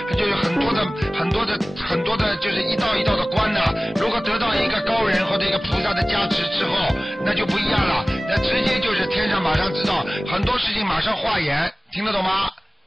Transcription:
Already playing: D3 G3 B3 B4
0.13 G1, kick
0.28 G1
0.43 B4, snare
0.58 G1
0.72 G1 A4
1.02 G1 G4, kick
1.31 G1, kick
1.46 G1
1.60 G1, snare
1.90 G1 B4
2.19 A1 E3 A3 C4 C5, kick
2.49 A1
2.63 A1
2.78 C5, snare
2.93 A1
3.08 A1, kick
3.37 A1 E5, kick
3.67 A1, kick
3.81 A1
3.95 A1 D5, snare
4.25 C5
4.54 D2 F3 D4 D5
4.84 D2
4.99 D2
5.13 D5, snare
5.28 D2
5.43 D2
5.72 D2 F5, kick
6.02 D2, kick
6.16 D2
6.31 D2 D5, snare
6.60 B1 B4
6.89 C2 E3 G3 C4 G4 C5, kick
7.19 C2
7.34 C2
7.48 C5, snare
7.64 C2
7.78 C2, kick
8.07 C2 E5, kick
8.37 C2 C5, kick
8.52 C2
8.66 C2, snare
8.95 F1 B4
9.25 G1 D3 A3 B3
9.54 G1, kick
9.69 G1
9.84 snare
9.99 G1
10.14 G1
10.43 G1, kick

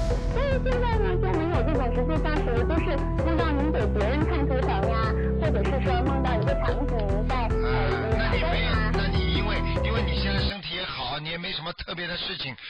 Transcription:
Already playing: impact
0.10 E1 E2 B4, cajon bass
0.31 E3, cajon slap
0.51 E1 E2, cajon bass
0.72 E2, cajon slap
0.92 E1 A4, cajon bass
1.13 B2, cajon slap
1.23 cajon slap
1.34 G4, cajon slap
1.54 E1 E2 E5, cajon bass
1.74 E1 E2 B4, cajon bass
1.95 E3, cajon slap
2.16 E1 E2, cajon bass
2.36 E2 G4, cajon slap
2.57 B1 F#4, cajon bass
2.64 cajon slap
2.70 cajon slap
2.77 E1 B2 E4, cajon bass
2.98 cajon slap
3.08 G1
3.18 C2 C3 C5, cajon bass
3.39 C2 C3 B4, cajon bass
3.59 B1 G3, cajon slap
3.80 C2 C3, cajon bass
4.01 C3, cajon slap
4.21 C2 A4, cajon bass
4.41 E3, cajon slap
4.52 cajon slap
4.62 G4, cajon slap
4.83 C2 C3 C5, cajon bass
5.03 C2 C3 A4, cajon bass
5.24 G3, cajon slap
5.44 C2 C3, cajon bass
5.65 C3 G4, cajon slap
5.86 C2 F#4, cajon bass
5.96 cajon slap
6.06 C2 E3 E4, cajon bass
6.16 cajon slap
6.27 cajon slap
6.37 C3
6.47 E1 E2 E5, cajon bass
6.68 E1 E2 B4, cajon bass
6.88 E3, cajon slap
7.09 E1 E2, cajon bass
7.30 E2, cajon slap
7.50 E1 A4, cajon bass
7.70 B2, cajon slap
7.81 cajon slap
7.91 G4, cajon slap
8.12 E1 E2 E5, cajon bass
8.32 E1 E2 B4, cajon bass
8.53 E3, cajon slap
8.73 E1 E2, cajon bass
8.94 E2 G4, cajon slap
9.14 B1 F#4, cajon bass
9.21 cajon slap
9.28 cajon slap
9.35 E1 B2 E4, cajon bass
9.56 cajon slap
9.66 G1
9.76 C2 C3 C5, cajon bass
9.96 C2 C3 B4, cajon bass
10.17 B1 G3, cajon slap
10.38 C2 C3, cajon bass

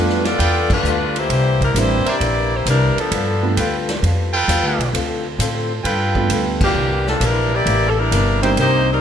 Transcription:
Already playing: F2 G3 A3 B3 D4 F4 A4 B4
0.09 snare
0.24 B3 F4 A4 D5, snare, ride
0.39 E2 G3 B3 F4 A4 B4 G5, kick, ride
0.70 A3 D4 F4 B4, kick, crash
0.83 D2 G3 B3 F4 A4, hi-hat pedal
1.16 A#3 E4 G4 C5, ride
1.29 C2 C3 E3 A#3 D4, kick, ride
1.61 G3 D4 E4 A#4, kick, ride
1.74 A1 C3 E3 G3 A#3 C4 D4 E4 G4 C5, kick, hi-hat pedal, ride
2.05 A#3 D4 E4 G4 A#4 C5 E5, muted upright bass stroke, ride
2.09 D5
2.20 A#1 C3 E3 A#3 D4, kick, ride
2.55 A#3 E4 G4 C5
2.66 C2 C3 E3 G3 A#3 D4 E4 A#4, kick, hi-hat pedal, ride
2.97 F3 B3 D4 A4, muted upright bass stroke, ride
3.11 G2 G3 B3 F4 A4, kick, ride
3.42 G3 A3 B3 D4 F4
3.56 D2 G3 B3 F4 A4 B4 G5, kick, hi-hat pedal, ride
3.88 snare, ride
4.03 F2 G3 B3 F4 A4, kick, ride
4.33 F4 A4 B4 G5
4.47 E2 G3 B3 F4 A4, kick, hi-hat pedal, ride
4.63 D2
4.78 B1, ride
4.91 D2 D3 C4 F4 A4, kick, ride
5.38 A2 D3 C4 F4 A4, kick, hi-hat pedal, ride
5.83 G2 G3 B3 F4 A4 B4 G5, kick, ride
6.15 G3 A3 B3 D4 F4, kick
6.29 D2 G3 B3 F4 A4, kick, hi-hat pedal, ride
6.61 E3 A#3 D4 G4, kick, crash
6.75 C2 C3 E3 A#3 D4
7.07 F3 A#3 D4 A4, snare
7.20 A#1 C3 E3 G3 A#3 D4 E4 A#4, kick, hi-hat pedal, ride
7.53 A#3 E4 G4 D5
7.65 A1 C3 E3 A#3 D4, kick, ride
7.88 A4
7.98 G3 D4 E4 A#4
8.10 G1 C3 E3 A#3 D4, kick, hi-hat pedal, ride
8.42 G3 A#3 C4 D4 D#4 E4 G4 A#4 C5 G5, ride
8.56 C2 C3 G3 A#3 D#4 G4 C5, kick, ride
8.60 A#3
8.91 G3 C4 D#4 A#4

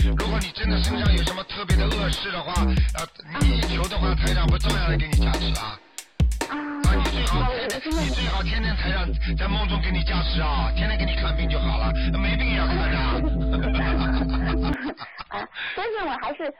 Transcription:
0.00 A1
0.20 snare
0.41 closed hi-hat
0.63 A#1
0.84 E2, closed hi-hat
1.06 A1, kick
1.18 closed hi-hat
1.27 snare, closed hi-hat
1.70 A1, kick, open hi-hat
1.91 snare
2.13 closed hi-hat
2.56 C2, closed hi-hat
2.77 kick
2.89 closed hi-hat
2.98 closed hi-hat
3.41 A1, kick, open hi-hat
3.63 snare
3.84 closed hi-hat
3.96 A1
4.17 G1
4.27 closed hi-hat
4.48 kick
4.60 closed hi-hat
4.70 snare, closed hi-hat
5.13 A1, kick, open hi-hat
5.34 snare
5.55 closed hi-hat
5.98 closed hi-hat
6.20 kick
6.32 closed hi-hat
6.41 snare, closed hi-hat
6.84 A1, kick, open hi-hat
7.05 snare
7.27 E1, closed hi-hat
7.70 closed hi-hat
7.91 A1 C4 A4 E5, crash

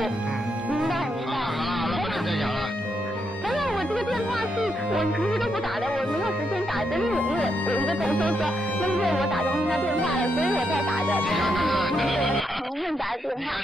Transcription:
Already playing: A#2 A#4
0.09 G#2 G#3 C5 G#5
0.44 A#2
0.79 C#3 C4 D#4 G#4
1.14 C3
1.48 A#2 C4 D#4 G#4
1.82 G2
2.10 G#3 C4 D#4
2.15 G#2 G#4 D#5
2.82 G2 C5
3.15 A#4 A#5
3.43 C#4 F4 G#4
3.47 F2 C5 G#5
3.81 C#5
4.09 G2 C#4 D#4 A#4 D#5
4.14 G5
4.46 F5
4.77 G#2 C5
5.11 A#4 D#5
5.43 A#2 C#5
5.76 D#5
6.03 G#3 C4 D#4 D#5
6.07 G#2 G#4 C5
6.39 A#4
6.73 D#2 C5
7.06 G#4 C6
7.35 G2 C#4 D#4 A#4 A#5
7.39 G2 A#4
7.71 C#5
7.98 G#3 C4 D#4
8.02 G#2 C5 G#5
8.34 G5
8.67 G2
9.00 F5
9.33 F2 D#5
9.67 F5
9.94 C4 G4 C5
9.98 E2 A#4 G5
10.63 G2
10.98 C#6
11.25 F2 G#3 F4 C5
11.29 F2 G#4 C6
11.61 C5
11.91 C#2 G#3 F4 A#4 C#5 F5
11.96 C#2
12.27 G#4

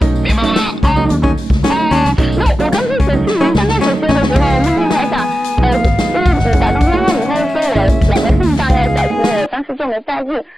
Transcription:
0.00 B1 F#3 A3 C#4 D#4, kick, closed hi-hat
0.15 tambourine
0.29 kick, closed hi-hat, tambourine
0.41 F#3 A3 C#4 D#4, muted fingered electric bass stroke, closed hi-hat, high conga
0.56 snare, closed hi-hat, tambourine
0.69 C#4 F#4
0.83 C#2 C#4, kick, closed hi-hat, tambourine, muted conga, low conga
0.96 F#3 A3 C#4 D#4, tambourine
1.09 D#2, closed hi-hat, tambourine, muted conga
1.22 F#3 A3 C#4 D#4, kick, tambourine
1.36 C#4 D#4, open hi-hat, tambourine, high conga
1.50 C#2, kick, snare, tambourine
1.63 F#3 A3 C#4 D#4, snare, closed hi-hat, tambourine, muted conga
1.78 high conga
1.91 D#2 C#4, closed hi-hat, tambourine, muted conga, high conga
2.04 C2 C#4 D#4, snare, closed hi-hat, tambourine, low conga
2.18 B1 F#3 A3 C#4 D#4, kick, closed hi-hat
2.32 tambourine
2.46 kick, closed hi-hat, tambourine, muted conga
2.59 F#3 A3 C#4 F4, muted fingered electric bass stroke, closed hi-hat, high conga
2.73 snare, closed hi-hat, tambourine
2.85 C#4 F#4
3.00 C#2 C#4, kick, closed hi-hat, tambourine, muted conga, low conga
3.13 F#3 A3 C#4 D#4, tambourine
3.27 snare, tambourine, muted conga
3.40 F#3 A3 C#4 D#4, tambourine
3.55 C#2 C#4 F#4, snare, tambourine, muted conga, high conga
3.68 snare
3.81 F#3 A3 C#4 D#4, snare, tambourine
3.96 high conga
4.09 A1 C#4, snare, tambourine, high conga
4.22 D2 C#4 D#4, snare, low conga
4.29 G#5
4.35 C#2 F3 G#3 B3 D#4 F5, kick, crash
4.50 tambourine
4.64 closed hi-hat, tambourine, muted conga
4.75 F3 G#3 B3 D#4 G#5, high conga
4.90 snare, closed hi-hat, tambourine
5.03 B3 D#4, closed hi-hat
5.18 G#5, open hi-hat, tambourine, muted conga, low conga
5.31 tambourine
5.44 closed hi-hat, tambourine, muted conga
5.57 B1 F3 G#3 B3 D#4, kick
5.71 F5, closed hi-hat, tambourine, muted conga, high conga
5.85 G#1, kick, snare, closed hi-hat, tambourine
5.98 F3 G#3 B3 D#4, snare, closed hi-hat, tambourine, muted conga, high conga
6.12 high conga
6.26 E1 F#5, kick, open hi-hat, tambourine, high conga
6.39 G1 B3 D#4, snare, tambourine, low conga
6.53 F#1 G#3 A#3 C#4 E4, kick, closed hi-hat, muted conga
6.67 tambourine
6.80 kick, closed hi-hat, tambourine, muted conga
6.93 G#3 A#3 C#4 E4, high conga
7.08 snare, closed hi-hat, tambourine
7.20 C#4 E4, closed hi-hat
7.34 E5, closed hi-hat, tambourine, low conga
7.49 tambourine
7.62 closed hi-hat, tambourine
7.74 G#1 G#3 A#3 C#4 E4, tambourine
7.88 kick, closed hi-hat, tambourine, muted conga, high conga
8.01 F#1, kick, snare, closed hi-hat
8.15 G#3 A#3 C#4 E4, snare, closed hi-hat, tambourine, muted conga, high conga
8.29 F#1, kick, high conga
8.43 D#2, open hi-hat, tambourine, high conga
8.56 D2 C#4 E4, snare, low conga
8.69 C#2 G#3 B3 D#4 F4 G#4 F5, kick, closed hi-hat
8.83 tambourine
8.97 closed hi-hat, tambourine, muted conga
9.10 G#3 B3 D#4 G#4 G#5, high conga
9.24 snare, closed hi-hat, tambourine, muted conga
9.37 D#4 G#4, closed hi-hat

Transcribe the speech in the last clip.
明白吗？哦哦，那我刚开始去年刚开始修的时候，梦见台长，呃，就是你打通电话以后说我两个肾脏要小心，我当时就没在意。